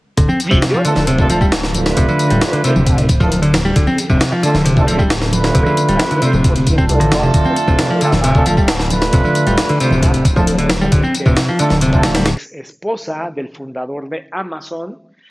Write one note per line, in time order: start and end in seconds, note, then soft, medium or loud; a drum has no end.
0.17 0.26 D1 medium
0.17 0.28 D3 medium
0.17 kick loud
0.17 closed hi-hat medium
0.17 tambourine soft
0.28 0.39 C4 medium
0.28 tambourine soft
0.28 high conga medium
0.40 closed hi-hat medium
0.40 tambourine medium
0.51 0.60 D1 medium
0.51 0.72 C3 medium
0.51 kick medium
0.51 tambourine soft
0.62 snare loud
0.62 closed hi-hat medium
0.62 tambourine soft
0.62 high conga medium
0.74 0.84 F3 medium
0.74 tambourine soft
0.85 1.06 D3 medium
0.85 0.99 A3 medium
0.85 0.99 D4 medium
0.85 0.99 F4 medium
0.85 0.99 A4 medium
0.85 closed hi-hat medium
0.85 tambourine medium
0.95 1.25 D1 loud
0.95 snare soft
0.95 tambourine soft
0.95 high conga medium
1.07 1.28 C3 medium
1.07 closed hi-hat medium
1.07 tambourine soft
1.18 1.27 A3 medium
1.18 1.27 D4 medium
1.18 1.27 F4 medium
1.18 1.27 A4 medium
1.18 kick medium
1.18 tambourine soft
1.29 1.92 D1 medium
1.29 1.40 F3 medium
1.29 1.43 A3 medium
1.29 1.43 D4 medium
1.29 1.43 F4 medium
1.29 1.43 A4 medium
1.29 closed hi-hat medium
1.29 tambourine medium
1.29 high conga medium
1.41 1.51 G3 medium
1.41 kick medium
1.41 tambourine soft
1.52 snare loud
1.52 closed hi-hat medium
1.52 tambourine soft
1.63 snare soft
1.63 tambourine soft
1.74 2.61 A3 medium
1.74 2.61 D4 medium
1.74 2.61 F4 medium
1.74 2.61 B4 medium
1.74 closed hi-hat medium
1.74 tambourine medium
1.74 high conga medium
1.86 snare medium
1.86 tambourine soft
1.97 2.05 D1 medium
1.97 2.07 C3 medium
1.97 kick loud
1.97 closed hi-hat medium
1.97 tambourine soft
2.09 2.30 D3 medium
2.09 tambourine soft
2.09 high conga medium
2.19 closed hi-hat medium
2.19 tambourine medium
2.30 2.39 D1 medium
2.30 2.41 G3 medium
2.30 closed hi-hat soft
2.30 tambourine soft
2.41 snare loud
2.41 closed hi-hat medium
2.41 tambourine soft
2.41 high conga medium
2.53 2.63 D3 medium
2.53 closed hi-hat soft
2.53 tambourine soft
2.64 3.08 C3 medium
2.64 2.73 A3 medium
2.64 2.73 D4 medium
2.64 2.73 F4 medium
2.64 2.73 C5 medium
2.64 closed hi-hat medium
2.64 tambourine medium
2.75 3.04 D1 loud
2.75 tambourine soft
2.75 high conga medium
2.86 kick loud
2.86 closed hi-hat medium
2.86 tambourine soft
2.98 closed hi-hat soft
2.98 tambourine soft
3.08 3.72 D1 medium
3.08 kick medium
3.08 closed hi-hat medium
3.08 tambourine medium
3.08 high conga medium
3.20 3.41 F3 medium
3.20 3.29 A3 medium
3.20 3.29 D4 medium
3.20 3.29 F4 medium
3.20 3.29 A4 medium
3.20 kick medium
3.20 tambourine soft
3.31 closed hi-hat medium
3.31 tambourine soft
3.42 3.52 D3 medium
3.42 closed hi-hat soft
3.42 tambourine soft
3.53 snare loud
3.53 closed hi-hat medium
3.53 tambourine medium
3.53 high conga medium
3.65 3.75 G3 medium
3.65 tambourine soft
3.76 3.84 D1 medium
3.76 3.86 D3 medium
3.76 kick loud
3.76 closed hi-hat medium
3.76 tambourine soft
3.87 3.97 C4 medium
3.87 tambourine soft
3.87 high conga medium
3.98 closed hi-hat medium
3.98 tambourine medium
4.10 4.18 D1 medium
4.10 4.31 C3 medium
4.10 kick medium
4.10 tambourine soft
4.20 snare loud
4.20 closed hi-hat medium
4.20 tambourine soft
4.20 high conga medium
4.32 4.42 F3 medium
4.32 tambourine soft
4.43 4.64 D3 medium
4.43 4.57 A3 medium
4.43 4.57 D4 medium
4.43 4.57 F4 medium
4.43 4.57 A4 medium
4.43 closed hi-hat medium
4.43 tambourine medium
4.54 4.83 D1 loud
4.54 snare soft
4.54 tambourine soft
4.54 high conga medium
4.65 4.86 C3 medium
4.65 closed hi-hat medium
4.65 tambourine soft
4.77 4.85 A3 medium
4.77 4.85 D4 medium
4.77 4.85 F4 medium
4.77 4.85 A4 medium
4.77 kick medium
4.77 tambourine soft
4.87 5.50 D1 medium
4.87 4.98 F3 medium
4.87 5.01 A3 medium
4.87 5.01 D4 medium
4.87 5.01 F4 medium
4.87 5.01 A4 medium
4.87 closed hi-hat medium
4.87 tambourine medium
4.87 high conga medium
4.99 5.09 G3 medium
4.99 kick medium
4.99 tambourine soft
5.10 snare loud
5.10 closed hi-hat medium
5.10 tambourine soft
5.22 snare soft
5.22 tambourine soft
5.32 6.19 A3 medium
5.32 6.19 D4 medium
5.32 6.19 F4 medium
5.32 6.19 B4 medium
5.32 closed hi-hat medium
5.32 tambourine medium
5.32 high conga medium
5.44 snare soft
5.44 tambourine soft
5.55 5.63 D1 medium
5.55 5.65 C3 medium
5.55 kick loud
5.55 closed hi-hat medium
5.55 tambourine soft
5.66 5.88 D3 medium
5.66 tambourine soft
5.66 high conga medium
5.77 closed hi-hat medium
5.77 tambourine medium
5.88 5.97 D1 medium
5.88 5.99 G3 medium
5.88 closed hi-hat soft
5.88 tambourine soft
5.99 snare loud
5.99 closed hi-hat medium
5.99 tambourine soft
5.99 high conga medium
6.11 6.21 D3 medium
6.11 closed hi-hat soft
6.11 tambourine soft
6.22 6.66 C3 medium
6.22 6.31 A3 medium
6.22 6.31 D4 medium
6.22 6.31 F4 medium
6.22 6.31 C5 medium
6.22 closed hi-hat medium
6.22 tambourine medium
6.33 6.62 D1 loud
6.33 tambourine soft
6.33 high conga medium
6.44 kick loud
6.44 closed hi-hat medium
6.44 tambourine soft
6.56 closed hi-hat soft
6.56 tambourine soft
6.67 6.88 D1 medium
6.67 kick medium
6.67 closed hi-hat medium
6.67 tambourine medium
6.67 high conga medium
6.78 7.99 A3 medium
6.78 6.84 C4 medium
6.78 7.99 D4 medium
6.78 7.99 F4 medium
6.78 7.99 A4 loud
6.78 kick medium
6.78 tambourine soft
6.89 6.98 C2 medium
6.89 closed hi-hat medium
6.89 tambourine soft
7.00 7.09 A1 medium
7.00 7.10 D3 loud
7.00 closed hi-hat soft
7.00 tambourine soft
7.11 7.28 F1 medium
7.11 snare loud
7.11 closed hi-hat medium
7.11 tambourine medium
7.11 high conga medium
7.23 7.33 C3 medium
7.23 tambourine soft
7.34 7.43 D1 medium
7.34 7.44 D3 medium
7.34 kick loud
7.34 closed hi-hat medium
7.34 tambourine soft
7.45 7.55 C4 medium
7.45 tambourine soft
7.45 high conga medium
7.56 closed hi-hat medium
7.56 tambourine medium
7.68 7.76 D1 medium
7.68 7.89 C3 medium
7.68 kick medium
7.68 tambourine soft
7.79 snare loud
7.79 closed hi-hat medium
7.79 tambourine soft
7.79 high conga medium
7.90 8.00 F3 medium
7.90 tambourine soft
8.01 8.23 D3 medium
8.01 8.15 A3 medium
8.01 8.15 D4 medium
8.01 8.15 F4 medium
8.01 8.15 A4 medium
8.01 closed hi-hat medium
8.01 tambourine medium
8.12 8.41 D1 loud
8.12 snare soft
8.12 tambourine soft
8.12 high conga medium
8.24 8.45 C3 medium
8.24 closed hi-hat medium
8.24 tambourine soft
8.35 8.43 A3 medium
8.35 8.43 D4 medium
8.35 8.43 F4 medium
8.35 8.43 A4 medium
8.35 kick medium
8.35 tambourine soft
8.46 9.09 D1 medium
8.46 8.56 F3 medium
8.46 8.60 A3 medium
8.46 8.60 D4 medium
8.46 8.60 F4 medium
8.46 8.60 A4 medium
8.46 closed hi-hat medium
8.46 tambourine medium
8.46 high conga medium
8.46 low conga medium
8.57 8.67 G3 medium
8.57 kick medium
8.57 tambourine soft
8.68 snare loud
8.68 closed hi-hat medium
8.68 tambourine soft
8.79 snare soft
8.79 tambourine soft
8.90 9.78 A3 medium
8.90 9.78 D4 medium
8.90 9.78 F4 medium
8.90 9.78 B4 medium
8.90 closed hi-hat medium
8.90 tambourine medium
8.90 high conga medium
9.02 snare medium
9.02 tambourine soft
9.13 9.22 D1 medium
9.13 9.24 C3 medium
9.13 kick loud
9.13 closed hi-hat medium
9.13 tambourine soft
9.24 9.46 D3 medium
9.24 tambourine soft
9.24 high conga medium
9.35 closed hi-hat medium
9.35 tambourine medium
9.47 9.55 D1 medium
9.47 9.57 G3 medium
9.47 closed hi-hat soft
9.47 tambourine soft
9.58 snare loud
9.58 closed hi-hat medium
9.58 tambourine soft
9.58 high conga medium
9.69 9.79 D3 medium
9.69 closed hi-hat soft
9.69 tambourine soft
9.80 10.24 C3 medium
9.80 9.89 A3 medium
9.80 9.89 D4 medium
9.80 9.89 F4 medium
9.80 9.89 C5 medium
9.80 closed hi-hat medium
9.80 tambourine medium
9.90 10.21 D1 loud
9.90 tambourine soft
9.90 high conga medium
10.02 kick loud
10.02 closed hi-hat medium
10.02 tambourine soft
10.14 closed hi-hat soft
10.14 tambourine soft
10.25 10.88 D1 medium
10.25 kick medium
10.25 closed hi-hat medium
10.25 tambourine medium
10.25 high conga medium
10.25 low conga medium
10.36 10.58 F3 medium
10.36 10.45 A3 medium
10.36 10.45 D4 medium
10.36 10.45 F4 medium
10.36 10.45 A4 medium
10.36 kick medium
10.36 tambourine soft
10.47 closed hi-hat medium
10.47 tambourine soft
10.58 10.69 D3 medium
10.58 closed hi-hat soft
10.58 tambourine soft
10.69 snare loud
10.69 closed hi-hat medium
10.69 tambourine medium
10.69 high conga medium
10.81 10.91 G3 medium
10.81 tambourine soft
10.92 11.01 D1 loud
10.92 11.02 D3 medium
10.92 kick loud
10.92 closed hi-hat medium
10.92 tambourine soft
11.03 11.13 C4 medium
11.03 tambourine soft
11.03 high conga medium
11.15 closed hi-hat medium
11.15 tambourine medium
11.26 11.34 D1 medium
11.26 11.47 C3 medium
11.26 kick medium
11.26 tambourine soft
11.35 snare loud
11.35 closed hi-hat medium
11.35 tambourine soft
11.35 high conga medium
11.48 11.58 F3 medium
11.48 tambourine soft
11.59 11.81 D3 medium
11.59 11.73 A3 medium
11.59 11.73 D4 medium
11.59 11.73 F4 medium
11.59 11.73 A4 medium
11.59 closed hi-hat medium
11.59 tambourine medium
11.70 12.00 D1 loud
11.70 snare soft
11.70 tambourine soft
11.70 high conga medium
11.81 12.03 C3 medium
11.81 closed hi-hat medium
11.81 tambourine soft
11.93 12.02 A3 medium
11.93 12.01 D4 medium
11.93 12.02 F4 medium
11.93 12.02 A4 medium
11.93 kick medium
11.93 tambourine soft
12.03 12.39 D1 medium
12.03 12.14 F3 medium
12.03 12.18 A3 medium
12.03 12.18 D4 medium
12.03 12.18 F4 medium
12.03 12.18 A4 medium
12.03 snare loud
12.03 closed hi-hat medium
12.03 tambourine medium
12.03 high conga medium
12.03 low conga medium
12.15 12.26 G3 medium
12.15 snare loud
12.15 closed hi-hat medium
12.15 tambourine soft
12.26 snare loud
12.26 closed hi-hat medium
12.26 tambourine soft